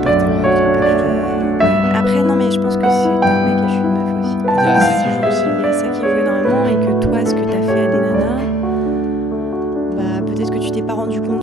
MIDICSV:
0, 0, Header, 1, 2, 480
1, 0, Start_track
1, 0, Key_signature, 2, "major"
1, 0, Tempo, 770218
1, 1007, Time_signature, 4, 2, 24, 8
1, 1007, Tempo, 802139
1, 3407, Tempo, 820793
1, 4367, Tempo, 902256
1, 5807, Tempo, 877193
1, 6594, End_track
2, 0, Start_track
2, 0, Title_t, "Grand piano"
2, 0, Program_c, 0, 0
2, 0, Control_c, 0, 64, 127
2, 0, Note_on_c, 0, 35, 49
2, 0, Note_on_c, 0, 57, 44
2, 0, Note_on_c, 0, 62, 38
2, 0, Note_on_c, 0, 66, 45
2, 0, Note_on_c, 0, 76, 75
2, 0, Note_on_c, 0, 78, 76
2, 39, Note_on_c, 0, 74, 73
2, 49, Note_on_c, 0, 42, 41
2, 119, Note_off_c, 0, 62, 0
2, 172, Note_off_c, 0, 57, 0
2, 172, Note_on_c, 0, 57, 42
2, 235, Note_off_c, 0, 42, 0
2, 272, Note_on_c, 0, 73, 71
2, 277, Note_off_c, 0, 74, 0
2, 286, Note_off_c, 0, 66, 0
2, 286, Note_on_c, 0, 66, 47
2, 356, Note_off_c, 0, 57, 0
2, 407, Note_on_c, 0, 62, 42
2, 473, Note_off_c, 0, 66, 0
2, 511, Note_on_c, 0, 74, 71
2, 515, Note_off_c, 0, 73, 0
2, 650, Note_on_c, 0, 57, 42
2, 768, Note_on_c, 0, 66, 46
2, 790, Note_off_c, 0, 62, 0
2, 839, Note_off_c, 0, 57, 0
2, 889, Note_on_c, 0, 62, 44
2, 961, Note_off_c, 0, 66, 0
2, 1000, Note_off_c, 0, 76, 0
2, 1000, Note_on_c, 0, 76, 74
2, 1003, Note_off_c, 0, 74, 0
2, 1010, Note_off_c, 0, 62, 0
2, 1012, Note_on_c, 0, 43, 50
2, 1016, Control_c, 0, 64, 0
2, 1018, Note_off_c, 0, 78, 0
2, 1020, Note_off_c, 0, 35, 0
2, 1116, Control_c, 0, 64, 127
2, 1137, Note_on_c, 0, 59, 40
2, 1262, Note_on_c, 0, 71, 46
2, 1328, Note_off_c, 0, 59, 0
2, 1383, Note_on_c, 0, 64, 41
2, 1453, Note_off_c, 0, 71, 0
2, 1621, Note_on_c, 0, 59, 43
2, 1735, Note_off_c, 0, 76, 0
2, 1735, Note_on_c, 0, 78, 73
2, 1750, Note_on_c, 0, 71, 41
2, 1768, Note_off_c, 0, 64, 0
2, 1811, Note_off_c, 0, 59, 0
2, 1863, Note_on_c, 0, 64, 39
2, 1933, Note_off_c, 0, 71, 0
2, 1952, Note_off_c, 0, 43, 0
2, 1968, Note_on_c, 0, 79, 78
2, 1972, Note_off_c, 0, 78, 0
2, 1979, Note_on_c, 0, 43, 42
2, 2047, Note_off_c, 0, 64, 0
2, 2096, Note_on_c, 0, 59, 39
2, 2217, Note_on_c, 0, 71, 44
2, 2282, Note_off_c, 0, 59, 0
2, 2336, Note_on_c, 0, 64, 38
2, 2404, Note_off_c, 0, 71, 0
2, 2576, Note_on_c, 0, 59, 38
2, 2699, Note_on_c, 0, 71, 40
2, 2707, Note_off_c, 0, 79, 0
2, 2716, Note_off_c, 0, 64, 0
2, 2721, Note_on_c, 0, 81, 65
2, 2763, Note_off_c, 0, 59, 0
2, 2769, Note_off_c, 0, 81, 0
2, 2780, Note_on_c, 0, 79, 65
2, 2822, Note_on_c, 0, 64, 41
2, 2826, Note_off_c, 0, 79, 0
2, 2833, Note_on_c, 0, 78, 62
2, 2880, Note_off_c, 0, 78, 0
2, 2885, Note_off_c, 0, 71, 0
2, 2885, Note_on_c, 0, 79, 64
2, 2898, Note_on_c, 0, 44, 45
2, 2906, Note_off_c, 0, 43, 0
2, 2920, Note_on_c, 0, 77, 68
2, 2933, Note_off_c, 0, 79, 0
2, 2935, Note_off_c, 0, 64, 0
2, 2937, Control_c, 0, 64, 0
2, 3030, Control_c, 0, 64, 127
2, 3060, Note_on_c, 0, 59, 36
2, 3164, Note_off_c, 0, 77, 0
2, 3169, Note_on_c, 0, 76, 67
2, 3180, Note_on_c, 0, 68, 38
2, 3246, Note_off_c, 0, 59, 0
2, 3307, Note_on_c, 0, 62, 37
2, 3366, Note_off_c, 0, 68, 0
2, 3409, Note_off_c, 0, 76, 0
2, 3413, Note_on_c, 0, 74, 61
2, 3541, Note_on_c, 0, 59, 35
2, 3643, Note_on_c, 0, 73, 60
2, 3649, Note_off_c, 0, 74, 0
2, 3657, Note_on_c, 0, 68, 36
2, 3680, Note_off_c, 0, 62, 0
2, 3726, Note_off_c, 0, 59, 0
2, 3778, Note_on_c, 0, 62, 33
2, 3845, Note_off_c, 0, 68, 0
2, 3849, Note_off_c, 0, 44, 0
2, 3885, Note_off_c, 0, 73, 0
2, 3886, Note_on_c, 0, 71, 57
2, 3893, Note_off_c, 0, 62, 0
2, 3898, Control_c, 0, 64, 0
2, 3900, Note_on_c, 0, 45, 44
2, 3986, Control_c, 0, 64, 127
2, 4013, Note_on_c, 0, 57, 34
2, 4134, Note_on_c, 0, 66, 38
2, 4201, Note_off_c, 0, 57, 0
2, 4248, Note_on_c, 0, 62, 34
2, 4323, Note_off_c, 0, 66, 0
2, 4360, Note_off_c, 0, 45, 0
2, 4360, Note_on_c, 0, 69, 53
2, 4368, Note_off_c, 0, 71, 0
2, 4369, Note_off_c, 0, 62, 0
2, 4372, Note_on_c, 0, 45, 41
2, 4378, Control_c, 0, 64, 0
2, 4464, Control_c, 0, 64, 127
2, 4485, Note_on_c, 0, 57, 32
2, 4586, Note_on_c, 0, 73, 55
2, 4593, Note_off_c, 0, 69, 0
2, 4598, Note_on_c, 0, 67, 36
2, 4669, Note_off_c, 0, 57, 0
2, 4720, Note_on_c, 0, 61, 32
2, 4789, Note_off_c, 0, 67, 0
2, 4813, Note_on_c, 0, 38, 38
2, 4825, Note_off_c, 0, 45, 0
2, 4832, Note_off_c, 0, 73, 0
2, 4833, Note_on_c, 0, 74, 51
2, 4839, Note_off_c, 0, 61, 0
2, 4847, Control_c, 0, 64, 0
2, 4944, Control_c, 0, 64, 127
2, 4970, Note_on_c, 0, 57, 28
2, 5092, Note_on_c, 0, 66, 36
2, 5164, Note_off_c, 0, 57, 0
2, 5212, Note_on_c, 0, 62, 31
2, 5285, Note_off_c, 0, 66, 0
2, 5456, Note_on_c, 0, 57, 32
2, 5568, Note_on_c, 0, 66, 33
2, 5594, Note_off_c, 0, 62, 0
2, 5643, Note_off_c, 0, 57, 0
2, 5691, Note_on_c, 0, 62, 30
2, 5759, Note_off_c, 0, 66, 0
2, 5774, Note_off_c, 0, 38, 0
2, 5810, Note_on_c, 0, 45, 31
2, 5883, Note_off_c, 0, 62, 0
2, 5935, Note_on_c, 0, 57, 30
2, 6004, Note_off_c, 0, 45, 0
2, 6053, Note_on_c, 0, 66, 33
2, 6124, Note_off_c, 0, 57, 0
2, 6173, Note_on_c, 0, 62, 32
2, 6241, Note_off_c, 0, 66, 0
2, 6406, Note_on_c, 0, 57, 29
2, 6524, Note_off_c, 0, 74, 0
2, 6531, Note_on_c, 0, 66, 30
2, 6552, Note_off_c, 0, 62, 0
2, 6594, Note_off_c, 0, 57, 0
2, 6594, Note_off_c, 0, 66, 0
2, 6594, End_track
0, 0, End_of_file